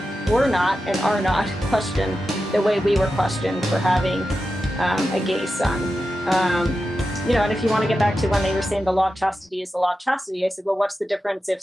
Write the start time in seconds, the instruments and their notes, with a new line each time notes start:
Already playing: distorted electric guitar G2 D3 G3 A#3 D4, twelve-string acoustic guitar G4, lead electric guitar G5
0.26 grand piano F2, distorted electric guitar G2 D3 G3 A#3 D4, twelve-string acoustic guitar G4, lead electric guitar G5, kick, open hi-hat, cowbell
0.60 distorted electric guitar G2 D3 G3 A#3 D4, twelve-string acoustic guitar G4
0.94 distorted electric guitar G2 D3 G3 A#3 D4, twelve-string acoustic guitar G4, snare, open hi-hat, cowbell
1.11 grand piano F2
1.27 distorted electric guitar G2 D3 G3 A#3 D4, twelve-string acoustic guitar G4, kick, cowbell
1.45 grand piano G2, snare
1.61 distorted electric guitar G2 D3 G3 A#3 D4, twelve-string acoustic guitar G4, lead electric guitar D5, kick, open hi-hat, cowbell
1.95 grand piano G2, distorted electric guitar G2 D3 G3 A#3 D4, twelve-string acoustic guitar G4, lead electric guitar C5, kick
2.28 distorted electric guitar G2 D3 G3 A#3 D4, twelve-string acoustic guitar G4, lead electric guitar D5, snare, open hi-hat, cowbell
2.62 distorted electric guitar G2 D3 G3 A#3 D4, twelve-string acoustic guitar G4
2.78 grand piano D2
2.96 grand piano C2, distorted electric guitar C3 G3 C4 D#4, twelve-string acoustic guitar G4, lead electric guitar D#5, kick, open hi-hat, cowbell
3.12 grand piano A1
3.29 distorted electric guitar C3 G3 C4 D#4, twelve-string acoustic guitar G4
3.62 grand piano A2, distorted electric guitar C3 G3 C4 D#4, twelve-string acoustic guitar G4, snare, open hi-hat, cowbell
3.78 grand piano C3
3.96 distorted electric guitar C3 G3 C4 D#4, twelve-string acoustic guitar G4, lead electric guitar F5, kick, cowbell
4.30 grand piano G2, distorted electric guitar C3 G3 C4 D#4, twelve-string acoustic guitar G4, lead electric guitar G5, kick, open hi-hat, cowbell
4.64 distorted electric guitar C3 G3 C4 D#4, twelve-string acoustic guitar G4, kick
4.97 distorted electric guitar C3 G3 C4 D#4, twelve-string acoustic guitar G4, snare, open hi-hat, cowbell
5.31 distorted electric guitar C3 G3 C4 D#4, twelve-string acoustic guitar G4, lead electric guitar F5, cowbell
5.64 grand piano F2, distorted electric guitar F2 C3 F3 A3 C4, twelve-string acoustic guitar F4 A4, kick, open hi-hat, cowbell
5.98 distorted electric guitar F2 C3 F3 A3 C4, twelve-string acoustic guitar F4 A4, lead electric guitar F5
6.31 distorted electric guitar F2 C3 F3 A3 C4, twelve-string acoustic guitar F4 A4, lead electric guitar F5, snare, open hi-hat, cowbell
6.48 grand piano D2
6.65 distorted electric guitar F2 C3 F3 A3 C4, twelve-string acoustic guitar F4 A4, lead electric guitar G5, kick, cowbell
6.82 grand piano F2
6.98 distorted electric guitar G2 D3 G3 A#3 D4, grand piano G2, twelve-string acoustic guitar G4, kick, open hi-hat, cowbell
7.32 grand piano G2, distorted electric guitar G2 D3 G3 A#3 D4, twelve-string acoustic guitar G4, kick
7.66 distorted electric guitar G2 D3 G3 A#3 D4, grand piano C3, twelve-string acoustic guitar G4, snare, cowbell
7.84 grand piano A#2, high tom
8.00 distorted electric guitar G2 D3 G3 A#3 D4, grand piano A2, twelve-string acoustic guitar G4, mid tom, cowbell
8.17 grand piano G2, floor tom
8.33 grand piano G1, distorted electric guitar G2 D3 G3 A#3 D4, twelve-string acoustic guitar G4, lead electric guitar G5, kick, snare, cowbell, crash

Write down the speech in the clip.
were not and are not questioned the way we were questioned for having um, a gay son. Um, you know and if you want to get back to when they were saying the law of chastity is the law of chastity i said well what's the difference if